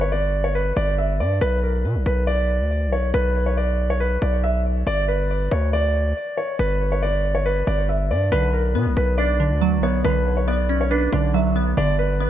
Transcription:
Already playing: G1
0.01 C#5
0.12 D5
0.44 C#5
0.55 B4
0.77 G1 D5
0.98 E5
1.20 G2 D5
1.41 B1 B4
1.63 A#4
1.84 B2
1.95 B1
2.06 B1 B4
2.27 D5
2.60 D2
2.87 B1
2.92 C#5
3.14 B1 B4
3.46 C#5
3.57 D5
3.90 C#5
4.00 B4
4.22 B1 D5
4.44 E5
4.87 G1 D5
5.08 B4
5.51 D2 C#5
5.73 D5
6.37 C#5
6.59 G1 B4
6.92 C#5
7.03 D5
7.35 C#5
7.46 B4
7.67 G1 D5
7.89 E5
8.10 G2 D5
8.32 B1 D3 B4
8.53 A#4
8.75 B2 B3
8.86 B1
8.97 B1 B4
9.18 D4 D5
9.40 D3
9.51 D2
9.61 F#3
9.78 B1
9.83 B3 C#5
10.04 B1 D3 B4
10.37 C#5
10.48 B3 D5
10.69 C#4
10.81 C#5
10.91 D4 B4
11.13 B1 D3 D5
11.34 F#3 E5
11.56 B3
11.77 G1 D3 D5
11.99 B4
12.20 B3

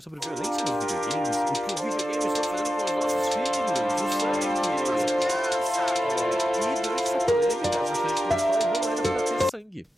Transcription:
0.22 D4 F4 G4 A#4, closed hi-hat, shaker
0.36 shaker
0.44 shaker
0.58 closed hi-hat, shaker
0.67 closed hi-hat, shaker
0.81 shaker
0.89 shaker
1.03 shaker
1.11 closed hi-hat, shaker
1.25 shaker
1.33 shaker
1.47 shaker
1.55 closed hi-hat, shaker
1.69 closed hi-hat
1.77 D4 F4 A4 C5, closed hi-hat, shaker
1.91 shaker
1.99 closed hi-hat, shaker
2.13 shaker
2.21 shaker
2.35 closed hi-hat, shaker
2.43 closed hi-hat, shaker
2.57 shaker
2.65 shaker
2.79 shaker
2.87 closed hi-hat, shaker
3.01 shaker
3.09 shaker
3.23 shaker
3.32 closed hi-hat, shaker
3.46 closed hi-hat
3.53 G3 D4, closed hi-hat, shaker
3.67 shaker
3.76 closed hi-hat, shaker
3.90 shaker
3.98 shaker
4.12 closed hi-hat, shaker
4.20 closed hi-hat, shaker
4.34 shaker
4.42 shaker
4.56 shaker
4.64 closed hi-hat, shaker
4.78 shaker
4.86 shaker
5.00 shaker
5.08 closed hi-hat, shaker
5.22 closed hi-hat
5.30 E4 A4, closed hi-hat, shaker
5.44 shaker
5.52 closed hi-hat, shaker
5.66 shaker
5.74 shaker
5.88 closed hi-hat, shaker
5.96 closed hi-hat, shaker
6.10 shaker
6.18 closed hi-hat, shaker
6.32 shaker
6.40 closed hi-hat, shaker
6.54 shaker
6.62 shaker
6.76 shaker
6.84 closed hi-hat, shaker
6.98 closed hi-hat, shaker
7.06 closed hi-hat, shaker
7.20 shaker
7.28 D4 G4 A#4, closed hi-hat, shaker
7.42 shaker
7.50 shaker
7.64 D5, closed hi-hat, shaker
7.73 closed hi-hat, shaker
7.87 shaker
7.95 shaker
8.09 shaker
8.17 closed hi-hat, shaker
8.31 E5, shaker
8.39 shaker
8.53 shaker
8.61 closed hi-hat, shaker
8.75 closed hi-hat
8.83 F4 A4 C5, closed hi-hat, shaker
8.97 shaker
9.05 A4, closed hi-hat, shaker
9.19 shaker
9.27 shaker
9.41 C5, closed hi-hat, shaker

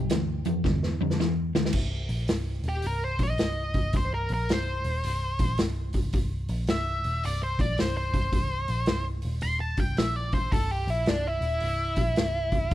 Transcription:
0.10 D2 G2 E3, snare, closed hi-hat
0.45 F2 G2 E3, closed hi-hat
0.64 E2 G2 D3, kick, snare
0.83 snare
1.01 F2 G2 D3
1.10 snare
1.20 E2 G2 E3, snare
1.55 D2 G2 E3, snare
1.65 snare
1.73 C1, kick, crash
2.09 A#1, open hi-hat
2.28 C1, snare, open hi-hat
2.64 D#1, open hi-hat
2.69 G4
2.82 C1, open hi-hat
2.87 A#4
3.04 C5
3.19 A#1, kick, open hi-hat
3.23 D#5
3.38 C1, snare, open hi-hat
3.74 C1, kick, open hi-hat
3.93 C1, kick, open hi-hat
3.97 C5
4.14 A#4
4.29 A#1, open hi-hat
4.34 A#4
4.49 C1 C5, snare, open hi-hat
4.84 D#1, open hi-hat
5.04 C1, open hi-hat
5.39 A#1, kick, open hi-hat
5.58 C1, snare, open hi-hat
5.93 C1, kick, open hi-hat
6.13 C1, kick, open hi-hat
6.49 A#1, open hi-hat
6.67 C1 E5, snare, open hi-hat
7.04 D#1, open hi-hat
7.24 C1 D5, open hi-hat
7.43 C5
7.59 A#1 D5, kick, open hi-hat
7.78 C1 C5, snare, open hi-hat
7.97 C5
8.14 C1, kick, open hi-hat
8.32 C1, kick, open hi-hat
8.68 A#1, open hi-hat
8.86 C1, snare, open hi-hat
9.22 D#1, open hi-hat
9.41 D#1 C6, open hi-hat
9.61 A5
9.77 C1 G5, kick, open hi-hat
9.97 A#1 E5, snare, open hi-hat
10.16 D5
10.32 C5, kick, open hi-hat
10.52 C1 A4, kick, open hi-hat
10.71 G4
10.87 A#1 E4, open hi-hat
11.06 C1 D4, snare, open hi-hat
11.27 E4
11.41 D#1, open hi-hat
11.60 C1, open hi-hat
11.96 A#1, kick, open hi-hat
12.16 C1, snare, open hi-hat
12.52 C1, kick, open hi-hat
12.71 open hi-hat

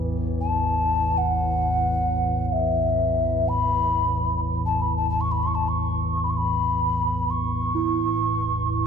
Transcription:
Already playing: A1 E2
0.41 A5
1.18 F#5
2.45 F#5
2.52 E5
3.49 B5
4.66 A5
4.82 B5
4.97 A5
5.10 A5
5.21 C#6
5.31 B5
5.43 C#6
5.55 A5
5.68 C#6
6.24 B5
6.30 C#6
6.37 B5
7.30 C#6
7.56 A1 E2
7.75 E4

